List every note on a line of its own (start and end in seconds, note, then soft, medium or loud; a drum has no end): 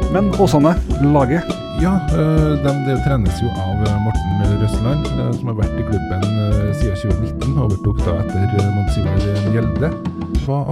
0.00 0.92 G3 medium
0.00 0.02 B3 medium
0.00 0.83 B3 medium
0.00 0.02 C#4 medium
0.00 0.83 C#4 medium
0.00 0.03 F#4 medium
0.00 0.84 F#4 medium
0.00 0.36 C#5 medium
0.00 kick medium
0.00 closed hi-hat medium
0.17 0.44 B1 medium
0.17 high conga medium
0.33 0.63 E5 medium
0.33 cross-stick medium
0.33 closed hi-hat medium
0.33 muted conga soft
0.61 0.76 E5 medium
0.61 open hi-hat medium
0.61 muted conga soft
0.61 high conga medium
0.61 low conga medium
0.77 kick medium
0.89 1.30 D2 loud
0.89 1.98 A3 medium
0.89 1.98 C#4 medium
0.89 1.99 E4 medium
0.89 1.99 F#4 medium
0.89 1.39 F#5 medium
0.89 kick loud
0.89 closed hi-hat medium
0.89 muted conga soft
0.89 low conga medium
1.20 closed hi-hat medium
1.20 muted conga soft
1.20 high conga soft
1.36 1.81 E5 medium
1.36 muted fingered electric bass stroke soft
1.49 3.52 C#6 soft
1.49 cross-stick loud
1.49 closed hi-hat medium
1.49 muted conga soft
1.49 high conga medium
1.78 1.93 D2 medium
1.78 2.11 F#5 medium
1.78 kick medium
1.78 closed hi-hat medium
1.78 low conga medium
1.94 2.07 D3 medium
1.94 high conga medium
2.08 2.69 D5 medium
2.08 3.53 F#5 soft
2.08 kick medium
2.08 closed hi-hat medium
2.25 muted fingered electric bass stroke soft
2.36 2.63 D2 medium
2.36 3.18 A3 medium
2.36 3.19 C#4 medium
2.36 3.19 E4 medium
2.36 3.19 F#4 medium
2.36 kick medium
2.36 closed hi-hat medium
2.54 cross-stick soft
2.54 high conga medium
2.67 2.97 F#5 medium
2.67 cross-stick medium
2.67 closed hi-hat medium
2.96 3.23 B1 medium
2.96 3.12 F#5 medium
2.96 closed hi-hat medium
2.96 muted conga soft
2.96 high conga medium
2.96 low conga medium
3.25 3.52 E2 medium
3.25 4.35 F#3 medium
3.25 4.34 G3 medium
3.25 4.34 B3 medium
3.25 4.34 D4 medium
3.25 3.36 D5 medium
3.25 3.36 E5 medium
3.25 3.75 G5 loud
3.25 kick loud
3.25 closed hi-hat medium
3.25 muted conga soft
3.25 low conga medium
3.55 closed hi-hat medium
3.55 muted conga soft
3.55 high conga soft
3.72 3.98 D2 medium
3.72 4.18 F#5 medium
3.86 4.70 A5 medium
3.86 cross-stick loud
3.86 closed hi-hat medium
3.86 muted conga soft
3.86 high conga medium
4.14 4.29 E2 medium
4.14 4.47 G5 medium
4.14 kick medium
4.14 closed hi-hat medium
4.14 muted conga soft
4.14 low conga medium
4.31 4.43 E3 medium
4.31 high conga medium
4.43 4.71 A1 medium
4.43 4.71 G3 medium
4.43 4.71 B3 medium
4.43 4.72 C#4 medium
4.43 4.72 E4 medium
4.43 5.34 E5 medium
4.43 kick medium
4.43 closed hi-hat medium
4.73 5.55 G3 medium
4.73 5.55 B3 medium
4.73 5.56 C#4 medium
4.73 5.56 E4 medium
4.73 5.88 B5 medium
4.73 kick medium
4.73 closed hi-hat medium
4.73 muted conga soft
4.90 5.16 B1 medium
4.90 cross-stick soft
4.90 high conga medium
5.04 cross-stick medium
5.04 closed hi-hat medium
5.32 cross-stick soft
5.32 closed hi-hat medium
5.32 muted conga soft
5.32 high conga medium
5.32 low conga medium
5.62 6.02 D2 medium
5.62 6.71 F#3 medium
5.62 6.71 A3 medium
5.62 6.71 B3 medium
5.62 6.72 E4 medium
5.62 5.94 D5 medium
5.62 kick loud
5.62 closed hi-hat medium
5.62 muted conga soft
5.62 low conga medium
5.92 6.23 F#5 loud
5.92 closed hi-hat medium
5.92 muted conga soft
5.92 high conga soft
6.09 muted fingered electric bass stroke soft
6.21 6.51 E5 medium
6.21 cross-stick loud
6.21 closed hi-hat medium
6.21 muted conga soft
6.21 high conga medium
6.51 6.66 D2 medium
6.51 7.36 D5 medium
6.51 kick medium
6.51 closed hi-hat medium
6.51 muted conga soft
6.51 low conga medium
6.68 6.80 D3 medium
6.68 high conga medium
6.81 kick medium
6.81 closed hi-hat medium
6.81 muted conga soft
6.98 muted fingered electric bass stroke soft
7.08 7.36 D2 medium
7.08 7.91 F#3 medium
7.08 7.91 A3 medium
7.08 7.91 B3 medium
7.08 7.92 E4 medium
7.08 kick medium
7.08 closed hi-hat medium
7.12 muted conga soft
7.27 high conga medium
7.40 7.66 D2 medium
7.40 9.45 C#6 medium
7.40 cross-stick medium
7.40 closed hi-hat medium
7.40 muted conga soft
7.70 closed hi-hat medium
7.70 muted conga soft
7.70 high conga medium
7.70 low conga medium
7.86 7.98 B1 medium
7.98 8.25 D2 medium
7.98 8.06 F3 medium
7.98 9.07 A3 medium
7.98 9.08 B3 medium
7.98 9.08 E4 medium
7.98 8.10 G4 medium
7.98 8.10 B4 medium
7.98 8.32 D5 medium
7.98 kick loud
7.98 closed hi-hat medium
7.98 muted conga soft
7.98 low conga medium
8.04 9.10 F#3 medium
8.29 8.91 F#5 loud
8.29 closed hi-hat medium
8.29 muted conga soft
8.29 high conga soft
8.45 8.70 B2 medium
8.59 cross-stick loud
8.59 closed hi-hat medium
8.59 high conga medium
8.87 9.02 D2 medium
8.87 9.05 E5 medium
8.87 kick medium
8.87 closed hi-hat medium
8.87 muted conga soft
8.87 low conga medium
9.04 9.16 D3 medium
9.04 9.13 G4 medium
9.04 9.14 B4 medium
9.04 10.02 D5 medium
9.04 high conga medium
9.17 kick medium
9.17 snare medium
9.17 muted conga soft
9.34 snare soft
9.45 10.27 F#3 medium
9.45 10.27 A3 medium
9.45 10.28 B3 medium
9.45 10.28 E4 medium
9.45 10.48 C#6 medium
9.45 muted fingered electric bass stroke soft
9.45 high tom medium
9.62 9.88 D2 medium
9.62 high tom medium
9.62 high conga medium
9.76 mid tom medium
9.92 mid tom medium
10.05 floor tom medium
10.05 high conga medium
10.05 low conga medium
10.21 floor tom medium
10.35 10.48 D2 loud
10.35 kick loud
10.35 crash medium
10.35 low conga medium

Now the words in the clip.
Men Åsane, laget. Ja, de, det trenes jo av eh, Morten Røsland, eh, som har vært i klubben eh, siden 2019. Overtok da etter Monsivar eh, Mjelde. Var